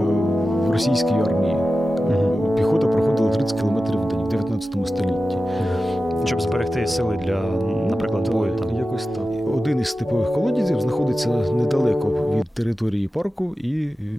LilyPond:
<<
  \new Staff \with { instrumentName = "French horn" } { \time 6/8 \key a \major \tempo 4. = 49 e'4 d''8 cis''4 b'8 | a'4 cis''8 r4. | b'4 a'8 gis'4 b'8 | a'4. a'4. |
\key d \major cis''8 b'4 a'4. | }
  \new Staff \with { instrumentName = "French horn" } { \time 6/8 \key a \major b2. | cis'2.~ | cis'4 r8 e'4. | e'2~ e'8 r8 |
\key d \major fis'2. | }
  \new Staff \with { instrumentName = "French horn" } { \time 6/8 \key a \major gis8 a8 b8 gis4. | a4. a4 r8 | b2. | cis'4. fis'8 e'8 fis'8 |
\key d \major d'2. | }
  \new Staff \with { instrumentName = "French horn" } { \clef bass \time 6/8 \key a \major e2. | a,2~ a,8 r8 | fis,4. e,4. | a,2~ a,8 r8 |
\key d \major d2. | }
>>